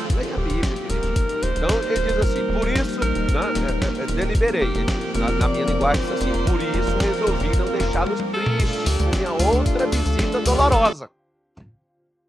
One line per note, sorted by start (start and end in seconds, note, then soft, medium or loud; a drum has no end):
0.10 4.31 G3 medium
0.10 8.03 A#3 medium
0.10 0.47 A#3 medium
0.10 4.31 D#4 medium
0.10 0.47 D#4 medium
0.10 kick loud
0.10 closed hi-hat medium
0.23 closed hi-hat soft
0.36 0.47 D#1 medium
0.36 0.91 G4 medium
0.50 0.60 D#1 medium
0.50 0.86 A#3 medium
0.50 0.86 D#4 medium
0.50 0.86 G4 medium
0.50 0.86 A#4 medium
0.50 closed hi-hat soft
0.63 kick loud
0.63 snare loud
0.63 closed hi-hat medium
0.76 closed hi-hat soft
0.89 1.00 D#1 medium
0.89 1.23 A#3 medium
0.89 1.23 D#4 medium
0.89 1.23 G4 medium
0.89 1.23 A#4 medium
0.89 1.44 A#4 loud
0.89 closed hi-hat medium
1.03 1.13 D#1 medium
1.03 closed hi-hat soft
1.16 kick loud
1.16 closed hi-hat medium
1.29 1.50 A#3 medium
1.29 1.50 D#4 medium
1.29 1.50 G4 medium
1.29 1.50 A#4 loud
1.29 closed hi-hat soft
1.43 1.53 D#1 loud
1.43 2.24 C5 loud
1.43 closed hi-hat medium
1.56 1.66 D#1 medium
1.56 closed hi-hat soft
1.69 1.90 A#3 medium
1.69 1.90 D#4 medium
1.69 1.90 G4 medium
1.69 1.90 A#4 medium
1.69 kick loud
1.69 snare loud
1.69 closed hi-hat loud
1.83 closed hi-hat soft
1.96 2.06 D#1 medium
1.96 2.17 A#3 medium
1.96 2.17 D#4 medium
1.96 2.17 G4 medium
1.96 2.17 A#4 loud
1.96 closed hi-hat medium
2.09 2.20 D#1 medium
2.09 closed hi-hat soft
2.22 2.59 A#3 medium
2.22 2.59 D#4 medium
2.22 2.75 A#4 loud
2.22 kick loud
2.22 closed hi-hat medium
2.36 closed hi-hat soft
2.49 2.59 D#1 medium
2.62 2.73 D#1 medium
2.62 2.99 A#3 medium
2.62 2.99 D#4 medium
2.62 2.99 G4 medium
2.62 2.99 A#4 medium
2.62 closed hi-hat soft
2.75 kick loud
2.75 snare loud
2.75 closed hi-hat medium
2.89 closed hi-hat soft
3.02 3.12 A#1 medium
3.02 3.36 A#3 medium
3.02 3.36 D#4 medium
3.02 4.04 A#4 loud
3.02 closed hi-hat medium
3.15 3.26 D#1 medium
3.15 closed hi-hat soft
3.29 kick loud
3.29 closed hi-hat medium
3.42 3.63 A#3 medium
3.42 3.63 D#4 medium
3.42 3.63 G4 medium
3.42 3.63 A#4 loud
3.42 closed hi-hat soft
3.55 3.66 D#1 medium
3.55 snare soft
3.55 closed hi-hat medium
3.68 3.79 D#1 medium
3.68 closed hi-hat soft
3.82 4.03 A#3 medium
3.82 4.03 D#4 medium
3.82 4.03 G4 medium
3.82 4.03 A#4 medium
3.82 kick loud
3.82 snare loud
3.82 closed hi-hat medium
3.95 closed hi-hat soft
4.08 4.19 D#1 medium
4.08 4.29 A#3 medium
4.08 4.29 D#4 medium
4.08 4.29 G4 medium
4.08 4.29 A#4 loud
4.08 closed hi-hat medium
4.21 4.32 D#1 medium
4.21 closed hi-hat soft
4.35 8.03 F3 medium
4.35 4.72 A#3 medium
4.35 4.72 C4 medium
4.35 8.03 C4 medium
4.35 4.72 F4 medium
4.35 4.72 A#4 medium
4.35 kick loud
4.35 closed hi-hat medium
4.48 closed hi-hat soft
4.61 4.72 F1 medium
4.61 5.11 G4 loud
4.75 4.85 F1 medium
4.75 5.11 A#3 medium
4.75 5.11 C4 medium
4.75 5.11 F4 medium
4.75 5.11 A#4 medium
4.75 closed hi-hat soft
4.88 kick loud
4.88 snare loud
4.88 closed hi-hat medium
5.01 closed hi-hat soft
5.14 5.25 F1 medium
5.14 5.48 A#3 medium
5.14 5.48 C4 medium
5.14 5.48 F4 medium
5.14 5.48 A#4 medium
5.14 5.42 A#4 loud
5.14 closed hi-hat medium
5.28 5.38 F1 medium
5.28 closed hi-hat soft
5.41 5.96 D5 loud
5.41 kick loud
5.41 closed hi-hat medium
5.54 5.75 A#3 medium
5.54 5.75 C4 medium
5.54 5.75 F4 medium
5.54 5.75 A#4 loud
5.54 closed hi-hat soft
5.67 5.78 F1 loud
5.67 closed hi-hat medium
5.81 5.91 F1 medium
5.81 closed hi-hat soft
5.94 6.15 A#3 medium
5.94 6.15 C4 medium
5.94 6.15 F4 medium
5.94 6.49 C5 loud
5.94 kick loud
5.94 snare loud
5.94 closed hi-hat medium
6.08 closed hi-hat soft
6.21 6.31 F1 medium
6.21 6.42 A#3 medium
6.21 6.42 C4 medium
6.21 6.42 F4 medium
6.21 6.42 A#4 loud
6.21 closed hi-hat medium
6.34 6.44 F1 medium
6.34 closed hi-hat soft
6.47 6.84 A#3 medium
6.47 6.84 C4 medium
6.47 6.84 F4 medium
6.47 8.07 A#4 loud
6.47 6.84 A#4 medium
6.47 kick loud
6.47 closed hi-hat medium
6.60 closed hi-hat soft
6.74 6.84 F1 medium
6.74 closed hi-hat soft
6.87 6.97 F1 medium
6.87 7.24 A#3 medium
6.87 7.24 C4 medium
6.87 7.24 F4 medium
6.87 7.24 A#4 medium
6.87 closed hi-hat soft
7.00 kick loud
7.00 snare loud
7.00 closed hi-hat medium
7.14 closed hi-hat soft
7.27 7.37 D#1 medium
7.27 7.60 A#3 medium
7.27 7.60 C4 medium
7.27 7.60 F4 medium
7.27 7.60 A#4 medium
7.27 closed hi-hat medium
7.40 7.51 F1 medium
7.40 closed hi-hat soft
7.53 kick loud
7.53 closed hi-hat medium
7.67 7.88 A#3 medium
7.67 7.88 C4 medium
7.67 7.88 F4 medium
7.67 7.88 A#4 loud
7.67 closed hi-hat soft
7.80 7.91 F1 loud
7.80 snare soft
7.80 closed hi-hat medium
7.93 8.04 F1 medium
7.93 closed hi-hat soft
8.06 high tom medium
8.20 high tom medium
8.33 8.88 A4 loud
8.46 mid tom medium
8.60 10.93 F3 medium
8.60 10.93 A3 medium
8.60 8.96 A3 medium
8.60 10.70 D4 medium
8.60 8.96 D4 medium
8.60 8.96 F4 medium
8.60 8.96 A4 medium
8.60 kick loud
8.60 closed hi-hat loud
8.60 crash loud
8.60 tambourine soft
8.73 closed hi-hat soft
8.73 tambourine soft
8.86 8.97 D2 loud
8.86 9.39 G4 medium
8.86 open hi-hat loud
8.86 tambourine medium
9.00 9.10 D2 medium
9.00 9.36 A3 medium
9.00 9.36 D4 medium
9.00 9.36 F4 medium
9.00 9.36 A4 medium
9.00 closed hi-hat soft
9.00 tambourine soft
9.13 kick loud
9.13 snare loud
9.13 closed hi-hat loud
9.13 tambourine soft
9.26 closed hi-hat soft
9.26 tambourine soft
9.39 9.50 D2 medium
9.39 9.73 A3 medium
9.39 9.73 D4 medium
9.39 9.73 F4 medium
9.39 9.51 F4 medium
9.39 9.73 A4 medium
9.39 open hi-hat loud
9.39 tambourine medium
9.53 9.63 D2 medium
9.53 closed hi-hat soft
9.53 tambourine soft
9.66 9.94 F4 medium
9.66 kick loud
9.66 closed hi-hat loud
9.66 tambourine soft
9.79 10.00 A3 loud
9.79 10.00 D4 medium
9.79 10.00 F4 medium
9.79 10.00 A4 loud
9.79 closed hi-hat soft
9.79 tambourine soft
9.92 10.03 D2 medium
9.92 10.47 A4 loud
9.92 open hi-hat loud
9.92 tambourine medium
10.06 10.16 D2 medium
10.06 closed hi-hat soft
10.06 tambourine soft
10.19 10.40 A3 medium
10.19 10.40 D4 medium
10.19 10.40 F4 medium
10.19 10.40 A4 medium
10.19 kick loud
10.19 snare loud
10.19 closed hi-hat loud
10.19 tambourine soft
10.32 closed hi-hat soft
10.32 tambourine soft
10.46 10.56 D2 medium
10.46 10.66 A3 medium
10.46 10.66 D4 medium
10.46 10.66 F4 medium
10.46 10.72 G4 medium
10.46 10.66 A4 loud
10.46 open hi-hat loud
10.46 tambourine medium
10.59 10.69 D2 medium
10.59 tambourine soft
10.72 10.93 A3 medium
10.72 10.93 C4 medium
10.72 10.93 D4 medium
10.72 10.93 F4 medium
10.72 10.93 A4 medium
10.72 10.93 A4 loud
10.72 kick loud
10.72 closed hi-hat medium
10.72 tambourine soft
10.85 snare soft
10.85 closed hi-hat soft
10.85 tambourine soft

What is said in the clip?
Leia a Bíblia direitinho. Então, ele diz assim: por isso, né, é, é, é deliberei. Na, na, minha linguagem, diz assim: por isso resolvi não deixá-los tristes com minha outra visita dolorosa.